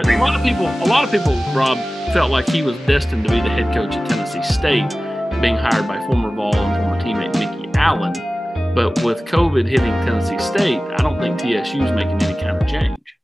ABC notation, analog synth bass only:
X:1
M:4/4
L:1/16
Q:1/4=74
K:Dphr
V:1 name="Analog synth bass" clef=bass
D,,3 =E,, z2 E,, D, z2 D,,2 z2 _E,,2 | D,,3 D,, z2 D,, D, z2 D,,2 z4 | F,,3 G,, z2 G,, F, z2 F,,2 z2 ^F,,2 | F,,3 F,, z2 F,, F, z2 F,,3 F,, _A,,,2 |]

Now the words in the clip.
I mean, a lot of people, a lot of people, Rob felt like he was destined to be the head coach at Tennessee State, being hired by former Vol and former teammate Mikki Allen. But with COVID hitting Tennessee State, I don't think TSU's making any kind of change.